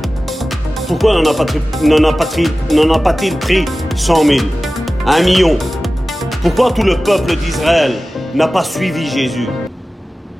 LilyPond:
<<
  \new Staff \with { instrumentName = "Ambient pad" } { \time 4/4 \key c \minor \tempo 4 = 124 r1 | r1 | r1 | r1 |
<g c' ees' bes'>1 | }
  \new Staff \with { instrumentName = "Synth arpeggio sound" } { \time 4/4 \key c \minor bes16 r16 c'16 bes16 r16 ees'16 c'16 r16 bes16 r16 c'16 r16 bes16 r16 c'16 bes16 | r16 ees'16 c'16 r16 bes16 r16 c'16 r16 bes16 r16 c'16 bes16 r16 ees'16 c'16 r16 | bes16 r16 d'16 r16 bes16 r16 d'16 bes16 r16 f'16 d'16 r16 bes16 r16 d'16 r16 | bes16 r16 d'16 bes16 r16 f'16 d'16 r16 bes16 r16 d'16 r16 bes16 r16 d'16 bes16 |
r1 | }
  \new Staff \with { instrumentName = "Grand piano" } { \time 4/4 \key c \minor <c bes c''>8 r16 <c bes ees' c''>16 r16 <c bes ees' c''>16 r8 <c bes ees' d''>8. <c bes ees' c''>16 r8 <c bes ees' c''>8 | <c bes ees' c''>8 r16 <c bes ees' c''>16 r16 <c bes ees' c''>16 r8 <c bes ees' d''>8. <c bes ees' c''>16 r8 <c bes ees' c''>8 | <c g f' bes'>8 r16 <c g f' bes'>16 r16 <c g f' bes'>16 r8 <c g f' c''>8. <c g f' bes'>16 r8 <c g f' bes'>8 | <c g f' bes'>8 r16 <c g f' bes'>16 r16 <c g f' bes'>16 r8 <c g f' c''>8. <c g f' bes'>16 <c g d''>16 r16 <c g f' bes'>8 |
<c bes ees' c''>8 r16 <c bes ees' c''>16 r16 <c bes ees' c''>16 r8 <c bes ees' d''>8. <c bes ees' c''>16 r8 <c bes ees' c''>8 | }
  \new Staff \with { instrumentName = "Analog synth bass" } { \clef bass \time 4/4 \key c \minor r16 c,16 r16 c,16 r16 g,,16 c,16 c,16 r16 g,,16 r16 c,16 r8 c,16 c,16 | r16 ees,16 r16 ees,16 r16 c,16 c,16 c,16 r16 c,16 r16 c,16 r8 ees,16 ees,16 | r16 c,16 r16 c,16 r16 g,,16 c,16 c,16 r16 g,,16 r16 c,16 r8 c,16 c,16 | r16 c,16 r16 c,16 r16 c,16 c,16 c,16 r16 c,16 r16 c,16 r8 c,16 c,16 |
r1 | }
  \new DrumStaff \with { instrumentName = "Drums" } \drummode { \time 4/4 <hh bd>16 hh16 hho16 hh16 <hc hh bd>16 hh16 hho16 hh16 <hh bd>16 hh16 hho16 hh16 <hc hh bd>16 hh16 hho16 hh16 | <hh bd>16 hh16 hho16 hh16 <hc hh bd>16 hh16 hho16 <hh bd>16 <hh bd>16 hh16 hho16 hh16 <hc hh bd>16 hh16 hho16 hh16 | <hh bd>16 hh16 hho16 hh16 <hc hh bd>16 hh16 hho16 hh16 <hh bd>16 hh16 hho16 hh16 <hc hh bd>16 hh16 hho16 hh16 | <hh bd>16 hh16 hho16 hh16 <hc hh bd>16 <hc hh>16 hho16 <hh bd>16 <hh bd>16 hh16 hho16 hh16 <hc hh bd>16 hh16 hho16 hh16 |
cymc4 r4 r4 r4 | }
>>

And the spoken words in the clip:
Pourquoi n'en a pas-il pris 100 000 Un million Pourquoi tout le peuple d'Israël n'a pas suivi Jésus?